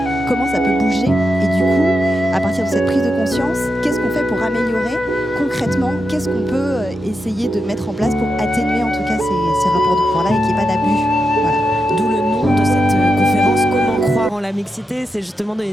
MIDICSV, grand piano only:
0, 0, Header, 1, 2, 480
1, 0, Start_track
1, 0, Key_signature, 5, "major"
1, 0, Tempo, 1013514
1, 508, Tempo, 1081081
1, 988, Tempo, 1176471
1, 1463, Time_signature, 4, 2, 24, 8
1, 3383, Key_signature, 2, "major"
1, 3868, Tempo, 1079137
1, 5308, Tempo, 1034483
1, 6161, End_track
2, 0, Start_track
2, 0, Title_t, "Grand piano"
2, 0, Program_c, 0, 0
2, 0, Control_c, 0, 64, 127
2, 0, Note_on_c, 0, 37, 57
2, 0, Note_on_c, 0, 61, 42
2, 0, Note_on_c, 0, 64, 38
2, 0, Note_on_c, 0, 68, 37
2, 0, Note_on_c, 0, 71, 42
2, 246, Note_off_c, 0, 61, 0
2, 248, Note_off_c, 0, 64, 0
2, 248, Note_off_c, 0, 68, 0
2, 250, Note_off_c, 0, 71, 0
2, 264, Note_on_c, 0, 61, 41
2, 267, Note_on_c, 0, 64, 38
2, 269, Note_on_c, 0, 71, 43
2, 270, Note_on_c, 0, 68, 41
2, 489, Note_off_c, 0, 61, 0
2, 490, Note_off_c, 0, 64, 0
2, 491, Note_off_c, 0, 68, 0
2, 491, Note_off_c, 0, 71, 0
2, 504, Note_on_c, 0, 42, 52
2, 517, Control_c, 0, 64, 0
2, 519, Note_off_c, 0, 37, 0
2, 589, Control_c, 0, 64, 127
2, 734, Note_off_c, 0, 42, 0
2, 738, Note_on_c, 0, 61, 37
2, 740, Note_on_c, 0, 66, 38
2, 743, Note_on_c, 0, 68, 37
2, 744, Note_on_c, 0, 71, 42
2, 1203, Note_off_c, 0, 61, 0
2, 1204, Note_off_c, 0, 66, 0
2, 1205, Note_off_c, 0, 68, 0
2, 1206, Note_off_c, 0, 71, 0
2, 1214, Note_on_c, 0, 61, 34
2, 1217, Note_on_c, 0, 66, 32
2, 1218, Note_on_c, 0, 68, 36
2, 1218, Note_on_c, 0, 71, 36
2, 1443, Note_off_c, 0, 61, 0
2, 1445, Note_off_c, 0, 66, 0
2, 1445, Note_off_c, 0, 68, 0
2, 1445, Note_off_c, 0, 71, 0
2, 1460, Note_on_c, 0, 35, 45
2, 1471, Control_c, 0, 64, 0
2, 1558, Control_c, 0, 64, 127
2, 1697, Note_off_c, 0, 35, 0
2, 1700, Note_on_c, 0, 63, 30
2, 1702, Note_on_c, 0, 66, 30
2, 1705, Note_on_c, 0, 68, 30
2, 1705, Note_on_c, 0, 71, 31
2, 2165, Note_off_c, 0, 63, 0
2, 2166, Note_off_c, 0, 66, 0
2, 2167, Note_off_c, 0, 68, 0
2, 2167, Note_off_c, 0, 71, 0
2, 2178, Note_on_c, 0, 63, 28
2, 2181, Note_on_c, 0, 66, 27
2, 2182, Note_on_c, 0, 68, 28
2, 2183, Note_on_c, 0, 71, 33
2, 2406, Note_off_c, 0, 63, 0
2, 2407, Note_off_c, 0, 66, 0
2, 2407, Note_off_c, 0, 68, 0
2, 2408, Note_off_c, 0, 71, 0
2, 2419, Note_on_c, 0, 42, 34
2, 2656, Note_off_c, 0, 42, 0
2, 2658, Note_on_c, 0, 63, 26
2, 2661, Note_on_c, 0, 66, 26
2, 2664, Note_on_c, 0, 68, 28
2, 2665, Note_on_c, 0, 71, 30
2, 3125, Note_off_c, 0, 63, 0
2, 3127, Note_off_c, 0, 66, 0
2, 3128, Note_off_c, 0, 68, 0
2, 3129, Note_off_c, 0, 71, 0
2, 3140, Note_on_c, 0, 63, 28
2, 3143, Note_on_c, 0, 66, 28
2, 3144, Note_on_c, 0, 68, 28
2, 3145, Note_on_c, 0, 71, 31
2, 3364, Note_off_c, 0, 63, 0
2, 3365, Note_off_c, 0, 66, 0
2, 3365, Note_off_c, 0, 68, 0
2, 3366, Note_off_c, 0, 71, 0
2, 3376, Note_on_c, 0, 38, 50
2, 3388, Control_c, 0, 64, 0
2, 3468, Control_c, 0, 64, 127
2, 3496, Note_on_c, 0, 73, 39
2, 3618, Note_on_c, 0, 62, 40
2, 3695, Note_off_c, 0, 73, 0
2, 3738, Note_on_c, 0, 73, 43
2, 3816, Note_off_c, 0, 62, 0
2, 3856, Note_on_c, 0, 69, 43
2, 3938, Note_off_c, 0, 73, 0
2, 3983, Note_on_c, 0, 73, 46
2, 4062, Note_off_c, 0, 69, 0
2, 4107, Note_on_c, 0, 66, 45
2, 4184, Note_off_c, 0, 73, 0
2, 4229, Note_on_c, 0, 73, 44
2, 4304, Note_off_c, 0, 66, 0
2, 4335, Note_off_c, 0, 38, 0
2, 4346, Note_on_c, 0, 45, 43
2, 4424, Note_off_c, 0, 73, 0
2, 4463, Note_on_c, 0, 73, 44
2, 4541, Note_off_c, 0, 45, 0
2, 4581, Note_on_c, 0, 62, 42
2, 4658, Note_off_c, 0, 73, 0
2, 4703, Note_on_c, 0, 73, 47
2, 4777, Note_off_c, 0, 62, 0
2, 4824, Note_on_c, 0, 69, 45
2, 4898, Note_off_c, 0, 73, 0
2, 4942, Note_on_c, 0, 73, 49
2, 5018, Note_off_c, 0, 69, 0
2, 5063, Note_on_c, 0, 66, 44
2, 5137, Note_off_c, 0, 73, 0
2, 5187, Note_on_c, 0, 73, 51
2, 5255, Note_off_c, 0, 66, 0
2, 5297, Note_on_c, 0, 31, 56
2, 5300, Note_on_c, 0, 43, 62
2, 5305, Note_off_c, 0, 73, 0
2, 5312, Control_c, 0, 64, 0
2, 5384, Control_c, 0, 64, 127
2, 5421, Note_on_c, 0, 71, 45
2, 5542, Note_on_c, 0, 62, 45
2, 5615, Note_off_c, 0, 71, 0
2, 5656, Note_on_c, 0, 71, 48
2, 5735, Note_off_c, 0, 62, 0
2, 5776, Note_on_c, 0, 66, 57
2, 5852, Note_off_c, 0, 71, 0
2, 5899, Note_on_c, 0, 71, 58
2, 5972, Note_off_c, 0, 66, 0
2, 6016, Note_on_c, 0, 66, 51
2, 6094, Note_off_c, 0, 71, 0
2, 6136, Note_on_c, 0, 71, 55
2, 6161, Note_off_c, 0, 31, 0
2, 6161, Note_off_c, 0, 43, 0
2, 6161, Note_off_c, 0, 66, 0
2, 6161, Note_off_c, 0, 71, 0
2, 6161, End_track
0, 0, End_of_file